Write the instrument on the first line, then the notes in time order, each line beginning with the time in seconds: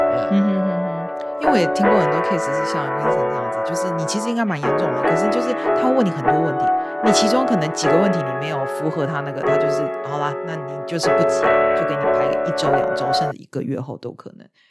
felt piano
Already playing: D3 D4 F#4 C#5 E5
1.43 D3 D4 F#4 C#5
1.47 F#5
1.83 A2 A3 F#4 B4
1.87 C#5
3.03 A2 A3 F#4 B4
3.07 C#5
4.63 B2 F#3 A3 D#4 G#4
4.67 C#5
5.03 E3 D4 F#4 G#4
5.08 E5
5.63 E3 D4 F#4 G#4
5.68 E5
6.24 E3 D4 F#4 G#4
6.28 F#5
7.03 E3 D4 F#4 G#4
7.08 E5
7.83 F#3 C#4 G#4 A4
7.88 E5
9.43 F#3 C#4 G#4 A4
9.47 E5
11.03 F#3 C#4 G#4 A4
11.07 E5
11.43 D3 A3 F#4 C#5
11.47 E5
12.03 D3 A3 F#4 C#5
12.07 E5
12.63 D3 A3 F#4 C#5 F5
12.74 F#5